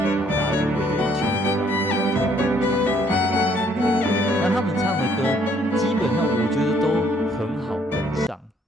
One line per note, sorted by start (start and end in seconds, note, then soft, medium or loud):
0.00 0.30 E2 medium
0.00 0.04 G3 soft
0.00 0.26 G3 medium
0.00 0.05 D4 soft
0.00 0.27 D4 medium
0.00 0.05 B4 medium
0.04 0.25 G3 soft
0.04 0.26 D4 soft
0.04 0.26 B4 soft
0.04 0.13 C#5 medium
0.27 0.51 D2 medium
0.27 1.17 F#3 medium
0.27 1.18 D4 medium
0.27 0.51 D5 medium
0.52 0.94 A3 soft
0.52 0.94 D4 soft
0.52 0.95 F#4 soft
0.52 0.60 C#5 medium
0.75 1.01 B4 medium
0.98 1.19 A3 soft
0.98 1.19 D4 medium
0.98 1.20 F#4 medium
0.98 1.23 F#5 medium
1.21 1.44 G2 medium
1.21 3.05 G3 medium
1.21 3.06 B3 medium
1.21 1.44 G5 medium
1.45 1.88 B3 soft
1.45 1.88 D4 medium
1.45 1.88 G4 medium
1.45 1.53 G5 medium
1.69 1.93 B5 medium
1.92 2.13 B3 soft
1.92 2.13 D4 soft
1.92 2.14 G4 soft
1.92 2.15 G5 medium
2.15 2.38 C#2 medium
2.15 2.23 E5 medium
2.38 2.82 B3 soft
2.38 2.82 C#4 soft
2.38 2.83 G4 medium
2.38 2.46 C#5 medium
2.62 2.88 B4 medium
2.86 3.07 B3 medium
2.86 3.07 C#4 medium
2.86 3.08 G4 medium
2.86 3.08 E5 medium
3.09 3.33 F#2 medium
3.09 4.00 F#3 medium
3.09 4.00 A3 medium
3.09 3.32 F#5 medium
3.33 3.77 A3 medium
3.33 3.77 C#4 medium
3.33 3.77 A4 medium
3.33 3.55 F#5 medium
3.56 3.64 A5 medium
3.80 4.02 A3 soft
3.80 4.03 C#4 soft
3.80 4.03 A4 soft
3.80 4.05 F#5 medium
4.03 4.28 G2 medium
4.03 4.95 G3 medium
4.03 4.95 B3 medium
4.03 4.29 D5 medium
4.28 4.72 G3 soft
4.28 4.72 B3 soft
4.28 4.72 B4 soft
4.28 4.51 C#5 medium
4.51 4.59 B4 medium
4.75 4.97 G3 soft
4.75 4.98 B3 soft
4.75 4.98 B4 medium
4.75 5.00 F#5 medium
4.99 5.23 G2 medium
4.99 7.68 A3 medium
4.99 5.93 C#4 medium
4.99 5.23 G5 medium
5.24 5.68 A3 soft
5.24 5.68 C#4 soft
5.24 5.69 A4 soft
5.24 5.32 E5 medium
5.46 5.54 C#5 medium
5.71 5.94 A3 soft
5.71 5.94 C#4 soft
5.71 5.94 A4 soft
5.71 5.95 B4 medium
5.95 6.21 F#2 medium
5.95 7.68 D4 medium
5.95 6.47 B4 medium
6.21 6.66 A3 soft
6.21 6.66 D4 soft
6.21 6.67 A4 soft
6.45 7.43 A4 medium
6.70 6.92 A3 soft
6.70 6.92 D4 soft
6.70 6.93 A4 soft
6.94 7.18 F#2 soft
7.19 7.64 A3 soft
7.19 7.64 D4 soft
7.19 7.64 A4 soft
7.68 7.90 A3 soft
7.68 7.90 D4 soft
7.68 7.90 A4 soft
7.92 8.15 D2 medium
7.92 8.27 F#3 medium
7.92 8.27 A3 medium
7.92 8.00 D5 medium
8.16 8.27 A3 soft
8.16 8.27 F#4 soft
8.16 8.27 A4 soft
8.16 8.27 B4 medium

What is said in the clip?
然后大家就围着一圈，一直绕，一直绕，一直绕，边唱歌边绕这样子。嗯哼哼。那他们唱的歌基本上我觉得都很好跟上，